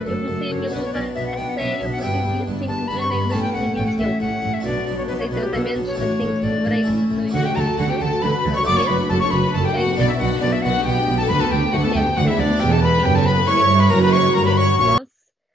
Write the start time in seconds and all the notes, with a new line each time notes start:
Already playing: A3 D4 A4
0.06 F#1 F#2 A3 D4 A4
0.28 F#1 F#2 A3 D4 A4
0.50 F#1 F#2 A3 D4 A4 C#5
0.68 B3 D4 F#4
0.72 B1 B2 B3 F#4 B4
0.84 C#5
0.93 B1 B2 B3 D4 F#4 D5
1.15 B1 B2 B3 D4 F#4 E5
1.27 F#5
1.37 B1 B2 B3 D4 F#4 G5
1.49 F#5
1.58 B1 B2 B3 D4 F#4 E5
1.81 B1 B2 B3 D4 F#4
1.92 F#5
1.98 B3 D4 E4 G5
2.03 G1 G2 B3 D4 E4
2.24 G1 G2 B3 D4 E4
2.46 G1 G2 B3 D4 E4
2.68 G1 G2 B3 D4 E4 A5
2.88 G1 G2 B3 E4 B5
2.92 D4
3.00 C#6
3.10 G1 G2 B3 D4 E4 B5
3.29 A3 C#4 G4 A5
3.34 A1 A2 C#4 G4
3.42 G5
3.53 A1 A2 A3 C#4 G4 F#5
3.57 A2
3.75 A1 A2 A3 C#4 G4 G5
3.86 F#5
3.98 A1 A2 A3 C#4 G4 E5
4.20 A1 A2 A3 C#4 G4 F#5
4.42 A1 A2 A3 C#4 G4
4.54 E5
4.60 B2 D4 F#4 D5
4.64 B1 B2 F#3
4.86 B1 B2 F#3 D4 F#4
4.98 C#5
5.07 B1 B2 F#3 D4 F#4 B4
5.20 C#5
5.30 B1 B2 F#3 D4 F#4 B4
5.43 G4
5.53 B1 B2 F#3 D4 F#4 A4
5.65 B4
5.75 B1 B2 F#3 D4 F#4
5.87 C#5
5.93 A3 D4 F#4
5.98 A1 A2 A3 D4 F#4 C#5
6.20 A1 A2 A3 D4 F#4
6.42 A1 A2 A3 D4 F#4 D5
6.65 A1 A2 A3 D4 F#4
6.83 A3 C#4 E4
6.87 A1 A2 A3 C#4 E4
7.10 A1 A2 A3 C#4 E4
7.28 A3 D4 F#4
7.33 D2 D3 F#4 A4 F#5
7.44 F#4 G4 G5
7.55 D2 D3 A4 A5 A#5
7.60 A5
7.66 F#4
7.78 D2 D3 F#4 A4 F#5
7.89 F#4 G4 G5
8.00 D2 D3 A4 A5
8.11 F#4
8.22 D2 D3 A4 B4 B5
8.33 F#4
8.43 D2 D3 A4
8.55 F#4 C#5 C#6
8.63 F#2 A3 D4 F#4 D6
8.67 F#1 F#2 D5 D6
8.76 D4 C#5 C#6
8.87 F#1 F#2 F#4 B4 B5
9.01 D4
9.09 F#1 F#2 F#4 A4 A5
9.20 D4 C#5 C#6
9.30 F#1 F#2 F#4 B4 B5
9.45 D4
9.53 F#1 F#2 F#4 A4 A5
9.65 D4 G4 G5
9.76 F#1 F#2 F#4 F#5
9.90 D4
9.94 B2 B3 D4 F#4 D5
9.99 B1 B2 B3 D5
10.09 D4 E4 E5
10.19 B1 B2 B3 F#4 F#5
10.33 D4
10.41 B1 B2 B3 D4 D5
10.53 D4 E4 E5
10.62 B1 B2 B3 F#4 F#5
10.76 D4
10.84 B1 B2 B3 G4 G5
10.99 D4
11.07 B1 B2 B3
11.17 D4 A4 A5
11.25 B3 F#4 B5
11.30 D2 D4 B4 B5
11.40 B3 A4 A5
11.51 D2 D4 G4 G5
11.64 B3
11.72 D2 D4 F#4 F#5
11.84 B3 A4 A5
11.95 D2 D4 G4 G5
12.06 B3
12.16 D2 D4 F#4 F#5
12.28 B3 E4 E5
12.38 D2 D4 D5
12.49 B3
12.56 E2 B3 E4 G4 G5
12.61 E1 E2 B3 G4 G5
12.71 A4 A5
12.83 B4 B5
13.04 F#1 F#2 G4 G5
13.15 A4 A5
13.26 B4 B5
13.47 G1 G2 E4 C#5 C#6
13.79 B4 B5
13.88 F#2 A#3 C#4 F#4 A#4 A#5
13.92 F#1 F#2 F#4 A#5
14.02 B4 B5
14.13 C#5 C#6
14.34 G1 G2 A#4 A#5
14.45 B4 B5
14.57 C#5 C#6
14.78 A#1 A#2 C#4 C#5 C#6